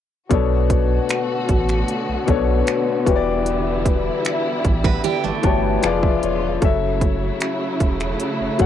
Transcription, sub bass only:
0.31 B1
1.49 A1
2.09 B1
2.28 B1
3.07 E1
4.65 A1
5.24 G1
5.44 G1
5.84 F1
6.23 E1
6.62 F#1
7.81 E1
8.40 F#1
8.60 F#1

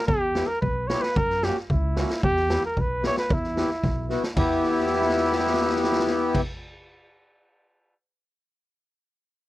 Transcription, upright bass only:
0.08 E2
0.62 B1
1.16 F#2
1.70 C#2
2.23 E2
2.77 B1
3.30 E2
3.83 B1
4.36 E2

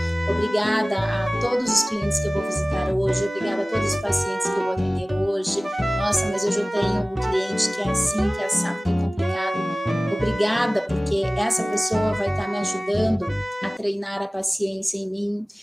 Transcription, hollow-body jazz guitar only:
3.09 D4
3.41 E4
4.09 F#4
4.45 G4
4.60 F#4
5.09 D4
6.14 F#4
6.47 A#4
6.76 G4
6.82 F#4
7.17 F#4
8.18 G#4
8.86 F4
9.19 F#4
9.72 E4
9.87 E4
10.20 D4
10.89 C#4

